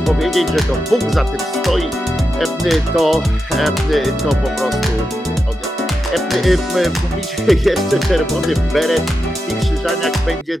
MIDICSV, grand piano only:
0, 0, Header, 1, 2, 480
1, 0, Start_track
1, 0, Tempo, 530973
1, 58, Time_signature, 4, 2, 24, 8
1, 9412, End_track
2, 0, Start_track
2, 0, Title_t, "Grand piano"
2, 0, Program_c, 0, 0
2, 54, Note_on_c, 0, 55, 86
2, 56, Note_on_c, 0, 59, 82
2, 59, Note_on_c, 0, 62, 83
2, 63, Note_on_c, 0, 66, 95
2, 155, Note_off_c, 0, 55, 0
2, 156, Note_off_c, 0, 59, 0
2, 158, Note_off_c, 0, 62, 0
2, 160, Note_off_c, 0, 66, 0
2, 178, Note_on_c, 0, 55, 103
2, 185, Note_on_c, 0, 59, 93
2, 191, Note_on_c, 0, 62, 94
2, 196, Note_on_c, 0, 78, 112
2, 1352, Note_off_c, 0, 55, 0
2, 1356, Note_off_c, 0, 59, 0
2, 1358, Note_off_c, 0, 62, 0
2, 1361, Note_off_c, 0, 78, 0
2, 1386, Note_on_c, 0, 55, 86
2, 1389, Note_on_c, 0, 59, 79
2, 1391, Note_on_c, 0, 62, 77
2, 1394, Note_on_c, 0, 78, 93
2, 1710, Note_off_c, 0, 55, 0
2, 1712, Note_off_c, 0, 59, 0
2, 1713, Note_off_c, 0, 62, 0
2, 1714, Note_off_c, 0, 78, 0
2, 1734, Note_on_c, 0, 55, 84
2, 1738, Note_on_c, 0, 59, 73
2, 1740, Note_on_c, 0, 62, 72
2, 1742, Note_on_c, 0, 66, 91
2, 1949, Note_off_c, 0, 55, 0
2, 1951, Note_off_c, 0, 59, 0
2, 1952, Note_off_c, 0, 62, 0
2, 1954, Note_off_c, 0, 66, 0
2, 1973, Note_on_c, 0, 55, 75
2, 1976, Note_on_c, 0, 59, 73
2, 1978, Note_on_c, 0, 61, 71
2, 1981, Note_on_c, 0, 64, 87
2, 2075, Note_off_c, 0, 55, 0
2, 2076, Note_off_c, 0, 59, 0
2, 2077, Note_off_c, 0, 61, 0
2, 2079, Note_off_c, 0, 64, 0
2, 2105, Note_on_c, 0, 55, 90
2, 2107, Note_on_c, 0, 59, 82
2, 2111, Note_on_c, 0, 61, 86
2, 2113, Note_on_c, 0, 64, 103
2, 2261, Note_off_c, 0, 55, 0
2, 2262, Note_off_c, 0, 59, 0
2, 2264, Note_off_c, 0, 61, 0
2, 2265, Note_off_c, 0, 64, 0
2, 3174, Note_on_c, 0, 55, 89
2, 3178, Note_on_c, 0, 59, 86
2, 3181, Note_on_c, 0, 61, 79
2, 3184, Note_on_c, 0, 64, 96
2, 3516, Note_off_c, 0, 55, 0
2, 3517, Note_off_c, 0, 59, 0
2, 3519, Note_off_c, 0, 61, 0
2, 3520, Note_off_c, 0, 64, 0
2, 3548, Note_on_c, 0, 57, 88
2, 3551, Note_on_c, 0, 61, 83
2, 3553, Note_on_c, 0, 62, 84
2, 3555, Note_on_c, 0, 64, 98
2, 3871, Note_off_c, 0, 57, 0
2, 3872, Note_off_c, 0, 61, 0
2, 3874, Note_off_c, 0, 62, 0
2, 3874, Note_off_c, 0, 64, 0
2, 3896, Note_on_c, 0, 57, 84
2, 3898, Note_on_c, 0, 61, 77
2, 3901, Note_on_c, 0, 62, 79
2, 3905, Note_on_c, 0, 66, 98
2, 3996, Note_off_c, 0, 57, 0
2, 3998, Note_off_c, 0, 61, 0
2, 3999, Note_off_c, 0, 62, 0
2, 4001, Note_off_c, 0, 66, 0
2, 4021, Note_on_c, 0, 57, 100
2, 4033, Note_on_c, 0, 62, 90
2, 4039, Note_on_c, 0, 66, 113
2, 5193, Note_off_c, 0, 57, 0
2, 5199, Note_off_c, 0, 62, 0
2, 5202, Note_off_c, 0, 66, 0
2, 5224, Note_on_c, 0, 57, 80
2, 5226, Note_on_c, 0, 61, 76
2, 5229, Note_on_c, 0, 62, 75
2, 5234, Note_on_c, 0, 66, 87
2, 5381, Note_off_c, 0, 57, 0
2, 5382, Note_off_c, 0, 61, 0
2, 5383, Note_off_c, 0, 62, 0
2, 5385, Note_off_c, 0, 66, 0
2, 5571, Note_on_c, 0, 57, 84
2, 5575, Note_on_c, 0, 61, 78
2, 5578, Note_on_c, 0, 62, 79
2, 5582, Note_on_c, 0, 66, 96
2, 5743, Note_off_c, 0, 57, 0
2, 5745, Note_off_c, 0, 61, 0
2, 5747, Note_off_c, 0, 62, 0
2, 5748, Note_off_c, 0, 66, 0
2, 5814, Note_on_c, 0, 55, 79
2, 5819, Note_on_c, 0, 59, 72
2, 5821, Note_on_c, 0, 62, 74
2, 5825, Note_on_c, 0, 66, 85
2, 5915, Note_off_c, 0, 55, 0
2, 5918, Note_off_c, 0, 59, 0
2, 5919, Note_off_c, 0, 62, 0
2, 5921, Note_off_c, 0, 66, 0
2, 5945, Note_on_c, 0, 55, 91
2, 5947, Note_on_c, 0, 59, 84
2, 5951, Note_on_c, 0, 62, 81
2, 5953, Note_on_c, 0, 66, 102
2, 6101, Note_off_c, 0, 55, 0
2, 6102, Note_off_c, 0, 59, 0
2, 6104, Note_off_c, 0, 62, 0
2, 6105, Note_off_c, 0, 66, 0
2, 7012, Note_on_c, 0, 55, 90
2, 7015, Note_on_c, 0, 59, 80
2, 7018, Note_on_c, 0, 62, 81
2, 7354, Note_off_c, 0, 55, 0
2, 7356, Note_off_c, 0, 59, 0
2, 7357, Note_off_c, 0, 62, 0
2, 7384, Note_on_c, 0, 55, 90
2, 7387, Note_on_c, 0, 59, 83
2, 7390, Note_on_c, 0, 62, 82
2, 7393, Note_on_c, 0, 64, 98
2, 7709, Note_off_c, 0, 55, 0
2, 7711, Note_off_c, 0, 59, 0
2, 7712, Note_off_c, 0, 62, 0
2, 7714, Note_off_c, 0, 64, 0
2, 7734, Note_on_c, 0, 55, 89
2, 7738, Note_on_c, 0, 59, 81
2, 7740, Note_on_c, 0, 62, 84
2, 7742, Note_on_c, 0, 66, 96
2, 7836, Note_off_c, 0, 55, 0
2, 7837, Note_off_c, 0, 59, 0
2, 7838, Note_off_c, 0, 62, 0
2, 7839, Note_off_c, 0, 66, 0
2, 7860, Note_on_c, 0, 55, 100
2, 7865, Note_on_c, 0, 59, 94
2, 7871, Note_on_c, 0, 62, 87
2, 9033, Note_off_c, 0, 55, 0
2, 9036, Note_off_c, 0, 59, 0
2, 9038, Note_off_c, 0, 62, 0
2, 9066, Note_on_c, 0, 55, 84
2, 9069, Note_on_c, 0, 59, 76
2, 9071, Note_on_c, 0, 62, 81
2, 9074, Note_on_c, 0, 78, 92
2, 9390, Note_off_c, 0, 55, 0
2, 9392, Note_off_c, 0, 59, 0
2, 9393, Note_off_c, 0, 62, 0
2, 9394, Note_off_c, 0, 78, 0
2, 9412, End_track
0, 0, End_of_file